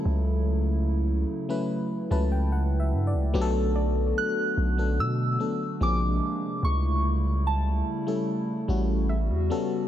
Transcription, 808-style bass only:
X:1
M:4/4
L:1/16
Q:1/4=73
K:Bm
V:1 name="808-style bass" clef=bass
C,,6 z4 C,,4 G,, C,, | B,,,4 z2 B,,,2 B,,2 z2 ^A,,,2 z2 | C,,6 z4 A,,,3 E,, z2 |]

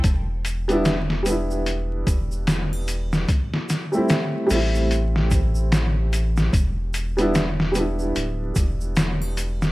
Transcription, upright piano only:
X:1
M:4/4
L:1/16
Q:"Swing 16ths" 1/4=74
K:Em
V:1 name="Upright piano"
z3 [G,B,DE] z2 [G,B,DE]8- [G,B,DE]2 | z3 [G,A,CE]3 [G,A,CE]8- [G,A,CE]2 | z3 [G,B,DE] z2 [G,B,DE]8- [G,B,DE]2 |]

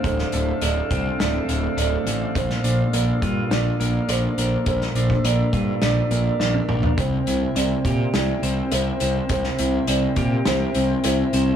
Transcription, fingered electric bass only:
X:1
M:4/4
L:1/8
Q:1/4=104
K:Bblyd
V:1 name="Fingered electric bass" clef=bass
D,,, D,,, D,,, C,, D,,, D,,, D,,, A,,, | B,,, B,,, B,,, G,, B,,, B,,, B,,, B,,, | B,,, B,,, B,,, G,, B,,, B,,, B,,, B,,, | C,, C,, C,, B,, C,, C,, C,, C,, |
C,, C,, C,, B,, C,, C,, C,, C,, |]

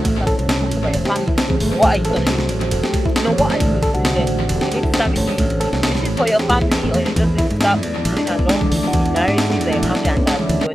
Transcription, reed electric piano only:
X:1
M:4/4
L:1/16
Q:"Swing 16ths" 1/4=135
K:Am
V:1 name="Reed electric piano"
A, z A z6 G2 E C C A, z | A, z A z6 G2 E C C A, z | A, z A z6 G2 E C C A, z | A, z A z6 G2 E C C A, z |
E, z E z6 D2 B, ^G, G, E, z | E, z E z6 D2 B, ^G, G, E, z |]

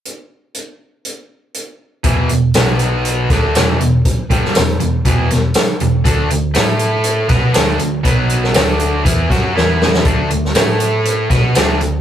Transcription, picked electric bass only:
X:1
M:4/4
L:1/8
Q:1/4=120
K:Dlyd
V:1 name="Picked electric bass" clef=bass
z8 | E,,, E,,, B,,,3 D,, E,,, E,,, | z =G,,, E,,, E,,, E,,, E,,, z E,,, | D,, D,, A,,3 B,, D,, D,, |
B,,,2 D,,2 E,, F,, E,,2 | D,, D,, A,,3 B,, D,, D,, |]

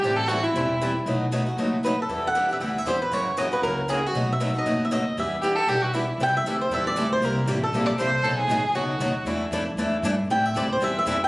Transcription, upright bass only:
X:1
M:4/4
L:1/8
Q:"Swing" 1/4=234
K:Em
V:1 name="Upright bass" clef=bass
A,,,4 E,,,4 | B,,,4 F,,,4 | E,,4 D,,2 E,,2 | F,,4 ^C,,4 |
B,,,4 F,,,4 | E,,4 B,,,4 | [K:Am] C,, z D,,2 E,,2 D,,2 | C,,2 A,,,2 _B,,,2 C,,2 |
B,,,2 A,,, z ^C,,2 ^D,, z | E,,2 F,,2 E,,2 G,,2 | A,,2 D,,2 E,,2 F,,2 |]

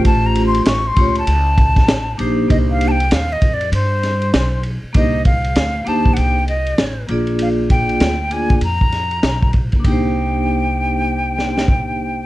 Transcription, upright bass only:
X:1
M:4/4
L:1/16
Q:"Swing 16ths" 1/4=98
K:Cdor
V:1 name="Upright bass" clef=bass
A,,,4 A,,,2 ^C,,2 C,,4 A,,,2 B,,,2 | C,,4 E,,2 F,,2 G,,4 =B,,,3 z | C,,4 D,,2 E,,2 C,,4 A,,,2 B,,,2- | B,,,4 D,,4 F,,4 =B,,,3 z |
C,,16 |]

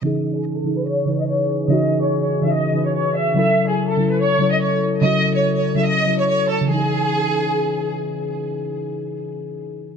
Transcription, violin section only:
X:1
M:4/4
L:1/16
Q:1/4=144
K:C#m
V:1 name="Violin section"
d3 G2 A2 B c3 d c2 z2 | d3 c2 c2 e d3 c c2 e2 | e3 G2 A2 B c3 d c2 z2 | d3 c2 c2 e d3 c c2 A2 |
G12 z4 | z16 |]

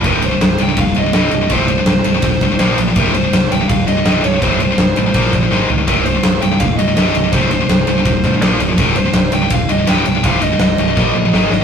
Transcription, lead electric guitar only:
X:1
M:4/4
L:1/8
Q:1/4=165
K:Cm
V:1 name="Lead electric guitar"
B c2 g f e e2 | c c6 z | B c2 g f e e _d | c c6 z |
B c2 g f e e2 | c c6 z | B c2 g f e g2 | f e6 e |]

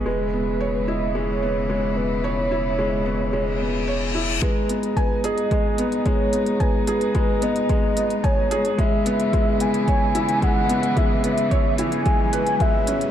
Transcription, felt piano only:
X:1
M:4/4
L:1/8
Q:1/4=110
K:G#m
V:1 name="Felt piano"
G, B, c E G, B, G, B, | c E G, B, G, B, c E | G, B, g G G, B, G, B, | g G G, B, G, B, g G |
G, B, G, B, c E G, B, | G, B, c E G, B G, C |]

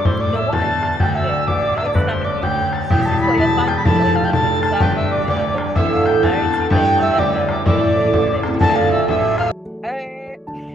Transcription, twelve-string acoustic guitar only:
X:1
M:2/4
L:1/8
Q:"Swing" 1/4=126
K:Am
V:1 name="Twelve-string acoustic guitar"
z4 | z4 | z4 | [E,G,EGB]2 [G,EGB] [EGB] |
[F,A,DFA]2 [A,DFA]2 | [G,DGB]2 [G,DGB]2 | [A,,E,A,CEA]2 [A,CEA]2 | [G,DGB]2 [G,DGB]2 |
[A,,E,A,CEA]2 [A,CEA] [A,CEA] | [D,A,DFA]2 [A,DFA]2 |]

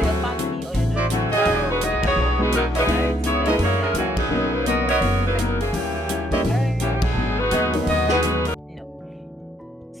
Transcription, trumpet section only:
X:1
M:4/4
L:1/8
Q:"Swing" 1/4=168
K:G#m
V:1 name="Trumpet section"
z4 z [EF=c=d] z [FG^d]- | [FGd]2 z4 z [EBcd] | z3 [EGAd] z4 | z3 [FABd] z4 |
z3 [E=Gcd] z4 | z2 [FGBd]3 [FGBf] z2 |]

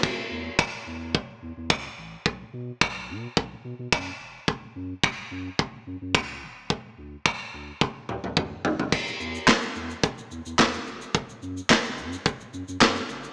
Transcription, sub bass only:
X:1
M:4/4
L:1/16
Q:1/4=108
K:F#m
V:1 name="Sub bass" clef=bass
E,,,2 E,,2 E,,,2 E,,2 E,,,2 E,, E,, C,,2 A,,,2 | B,,,2 B,,2 B,,,2 B,,2 B,,,2 B,, B,, F,,2 E,,,2 | F,,,2 F,,2 F,,,2 F,,2 F,,,2 F,, F,, C,,2 D,,,2- | D,,,2 D,,2 D,,,2 D,,2 D,,,2 D,, D,, D,,2 D,,,2 |
E,,,2 E,,2 E,,,2 E,,2 E,,,2 E,, E,, E,,2 E,,,2 | F,,,2 F,,2 F,,,2 F,,2 F,,,2 F,, F,, F,,2 F,,,2 |]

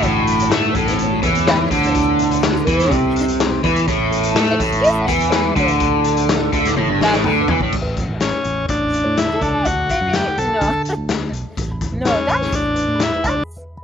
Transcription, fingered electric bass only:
X:1
M:4/4
L:1/16
Q:1/4=125
K:D
V:1 name="Fingered electric bass" clef=bass
A,,,4 A,,2 A,,,4 E,,4 D,,2- | D,,6 E,,2 =C,,6 E,,2 | A,,,4 A,,2 A,,,4 E,,4 D,,2- | D,,6 D,,2 A,,, G,,, A,,,2 D,,2 E,, A,,, |
A,,,3 A,,,2 z A,,,2 A,,,3 A,,2 z C,,2 | D,,2 z F,,2 z B,,, z D,3 D,,3 B,,, z | A,,,3 A,,,2 z A,,,2 A,,,3 A,,2 z C,,2 |]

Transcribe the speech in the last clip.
your family anyway, you, you are different. Excuse me? Excuse me? No, no. That's, no. There, baby, no. no, that's, that's